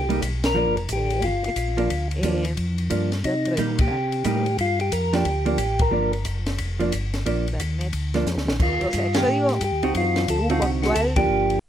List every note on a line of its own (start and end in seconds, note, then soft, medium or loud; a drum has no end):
0.00 0.21 C2 medium
0.00 0.21 G4 medium
0.09 0.20 G3 medium
0.09 0.21 A#3 medium
0.09 0.21 D#4 medium
0.09 ride soft
0.22 0.55 B1 medium
0.22 kick soft
0.22 hi-hat pedal soft
0.22 ride medium
0.44 0.76 A#4 loud
0.44 snare medium
0.44 ride medium
0.55 0.66 A#1 medium
0.55 0.74 F3 medium
0.55 0.75 A#3 medium
0.55 0.75 D4 medium
0.66 0.78 G1 medium
0.77 0.88 F1 medium
0.77 ride soft
0.89 1.22 A1 medium
0.89 1.25 G4 medium
0.89 kick soft
0.89 hi-hat pedal medium
0.89 ride medium
1.10 ride soft
1.22 1.42 G1 medium
1.22 1.44 F4 medium
1.22 kick soft
1.22 ride medium
1.43 1.50 G1 soft
1.43 2.08 F4 medium
1.43 ride soft
1.56 1.89 A#1 medium
1.56 kick soft
1.56 hi-hat pedal medium
1.56 ride medium
1.77 1.89 F3 medium
1.77 1.89 A#3 medium
1.77 1.89 D4 medium
1.77 ride soft
1.90 2.22 D2 medium
1.90 kick soft
1.90 ride medium
2.11 ride soft
2.23 2.56 D#2 medium
2.23 2.42 F3 soft
2.23 2.43 A#3 soft
2.23 2.43 D4 soft
2.23 kick soft
2.23 hi-hat pedal soft
2.23 ride medium
2.45 ride medium
2.57 2.89 F2 medium
2.57 kick soft
2.57 ride medium
2.78 ride soft
2.90 3.23 G2 medium
2.90 3.09 F3 soft
2.90 3.10 A#3 soft
2.90 3.10 D4 soft
2.90 kick soft
2.90 hi-hat pedal medium
2.90 ride medium
3.12 snare soft
3.12 ride soft
3.24 3.57 C3 medium
3.24 3.56 D#4 medium
3.24 kick soft
3.24 ride medium
3.45 ride soft
3.57 3.90 A#2 medium
3.57 3.77 G3 medium
3.57 3.77 A#3 medium
3.57 3.77 D#4 medium
3.57 kick soft
3.57 hi-hat pedal medium
3.57 ride medium
3.79 4.26 G4 medium
3.79 kick medium
3.79 ride medium
3.91 4.23 C3 medium
4.12 ride soft
4.24 4.57 A2 medium
4.24 4.44 G3 medium
4.24 4.44 A#3 medium
4.24 4.44 D#4 medium
4.24 4.57 G4 medium
4.24 kick soft
4.24 hi-hat pedal medium
4.24 ride medium
4.46 ride soft
4.58 4.91 G2 medium
4.58 4.79 F4 loud
4.58 kick soft
4.58 ride medium
4.80 4.93 G4 medium
4.80 ride soft
4.92 5.24 F2 medium
4.92 5.14 A#4 medium
4.92 kick soft
4.92 hi-hat pedal medium
4.92 ride medium
5.13 5.24 F3 medium
5.13 5.24 A#3 medium
5.13 5.24 D4 medium
5.13 5.83 G4 medium
5.13 snare soft
5.13 ride soft
5.25 5.58 D2 medium
5.25 kick soft
5.25 ride medium
5.45 5.57 F3 medium
5.45 5.57 A#3 medium
5.45 5.58 D4 medium
5.45 ride soft
5.58 5.91 A1 medium
5.58 kick soft
5.58 hi-hat pedal soft
5.58 ride medium
5.79 6.12 A#4 loud
5.79 kick medium
5.79 ride medium
5.91 6.24 G1 medium
5.91 6.11 F3 medium
5.91 6.11 A#3 medium
5.91 6.12 D4 medium
6.13 ride soft
6.25 6.58 F#1 medium
6.25 kick soft
6.25 hi-hat pedal medium
6.25 ride medium
6.46 snare medium
6.46 ride soft
6.58 6.92 F1 medium
6.58 kick soft
6.58 ride medium
6.80 6.91 F3 medium
6.80 6.91 A#3 medium
6.80 6.92 D4 medium
6.80 ride soft
6.92 7.25 G1 medium
6.92 kick soft
6.92 hi-hat pedal medium
6.92 ride medium
7.14 snare soft
7.14 ride soft
7.26 7.59 A#1 medium
7.26 7.45 F3 soft
7.26 7.45 A#3 soft
7.26 7.46 D4 medium
7.26 kick soft
7.26 ride medium
7.48 ride soft
7.59 7.92 D#2 medium
7.59 kick soft
7.59 hi-hat pedal medium
7.59 ride medium
7.81 ride medium
7.93 8.26 D2 medium
7.93 kick soft
7.93 ride medium
8.14 8.25 F3 medium
8.14 8.26 A#3 medium
8.14 8.26 D4 medium
8.14 snare soft
8.14 ride soft
8.26 8.37 F2 medium
8.26 snare soft
8.26 hi-hat pedal soft
8.37 8.48 D2 soft
8.37 snare medium
8.48 8.59 A#1 medium
8.48 snare medium
8.59 8.79 D#2 medium
8.59 9.18 F4 loud
8.59 kick medium
8.59 crash medium
8.81 8.87 D#2 soft
8.81 ride soft
8.93 9.26 G2 medium
8.93 kick soft
8.93 hi-hat pedal medium
8.93 ride medium
9.14 9.26 D#3 medium
9.14 9.26 A#3 medium
9.14 9.26 C#4 medium
9.14 9.26 G4 medium
9.14 9.63 G4 medium
9.14 snare medium
9.14 ride medium
9.27 9.59 A2 medium
9.49 snare soft
9.49 ride soft
9.61 9.71 G2 medium
9.61 9.94 G4 medium
9.61 kick soft
9.61 hi-hat pedal medium
9.61 ride medium
9.71 9.83 D#2 medium
9.83 9.93 C#2 medium
9.83 10.26 C4 medium
9.83 10.26 D#4 medium
9.83 10.26 F#4 medium
9.83 ride soft
9.94 10.27 F#2 medium
9.94 10.30 F4 loud
9.94 kick soft
9.94 ride medium
10.16 snare medium
10.16 ride soft
10.28 10.60 D2 medium
10.28 10.51 A4 medium
10.28 kick soft
10.28 hi-hat pedal medium
10.28 ride medium
10.50 10.92 D3 medium
10.50 10.93 C4 medium
10.50 10.93 D#4 medium
10.50 10.62 F4 medium
10.50 10.93 F#4 medium
10.50 ride medium
10.62 10.94 C2 medium
10.62 10.71 F#4 medium
10.62 kick soft
10.62 ride medium
10.83 10.95 F#4 medium
10.83 snare medium
10.83 ride soft
10.95 11.27 D2 medium
10.95 11.04 A4 loud
10.95 kick soft
10.95 hi-hat pedal soft
10.95 ride medium
11.16 11.59 F3 medium
11.16 11.60 A#3 medium
11.16 11.60 D4 medium
11.16 11.60 G4 loud
11.16 kick medium
11.16 ride medium
11.28 11.60 G1 medium
11.50 ride soft